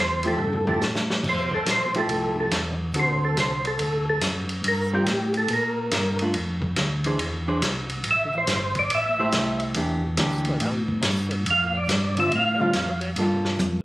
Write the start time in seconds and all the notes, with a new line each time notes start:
Already playing: E2
0.00 C5
0.23 F3 A3 E4 G4, ride
0.28 A4
0.38 G2, floor tom
0.53 floor tom
0.67 F3 A3 E4 G4 A4, floor tom
0.80 A2, snare, hi-hat pedal
0.95 snare
1.10 snare
1.24 F2, kick, crash
1.29 C5
1.51 F2 A4, kick
1.65 A#1, snare, hi-hat pedal, ride
1.71 C5
1.94 F3 A3 E4 G4 A4, ride
2.08 C2, ride
2.40 A4
2.51 E2, snare, hi-hat pedal, ride
2.93 D2 D3 C4 F#4 A4, ride
3.00 C5
3.25 A4
3.36 C2, snare, hi-hat pedal, ride
3.40 C5
3.65 A4, ride
3.79 D2, ride
4.10 A4
4.21 F#2, snare, hi-hat pedal, ride
4.49 ride
4.64 G2, ride
4.68 A#4
4.93 G3 C4 F4 G4 A#4
5.06 A2, snare, hi-hat pedal, ride
5.34 A4, ride
5.48 A#2, ride
5.54 A#4
5.91 G2, snare, hi-hat pedal, ride
6.19 A3 D4 F4, ride
6.34 F2, ride
6.62 kick
6.76 D2, snare, hi-hat pedal, ride
7.04 E3 D4 G#4 C5, ride
7.19 E2, ride
7.48 E3 D4 G#4 C5
7.62 C2, snare, hi-hat pedal, ride
7.89 ride
8.04 A1, ride
8.11 E5
8.38 C5
8.47 G1, snare, hi-hat pedal, ride
8.75 kick, ride
8.79 D5
8.90 A1, ride
8.95 E5
9.19 A3 E4 G4 C5
9.32 C2, snare, hi-hat pedal, ride
9.60 ride
9.74 E2 E3 A#3 D4 G4, ride
10.17 D2 E3 A#3 D4 G4, snare, hi-hat pedal, ride
10.45 ride
10.60 A2, ride
10.88 kick
11.02 G2, snare, hi-hat pedal, ride
11.31 ride
11.46 F2, ride
11.51 F5
11.77 D5
11.88 G2, snare, hi-hat pedal, ride
12.17 D3 G3 C4 F4 E5, ride
12.32 A2, ride
12.36 F5
12.60 D3 G3 C4 F4
12.73 F2, snare, hi-hat pedal, ride
13.01 ride
13.16 G2 G3 A#3 F4 A4, ride
13.45 snare
13.59 F2, hi-hat pedal, high tom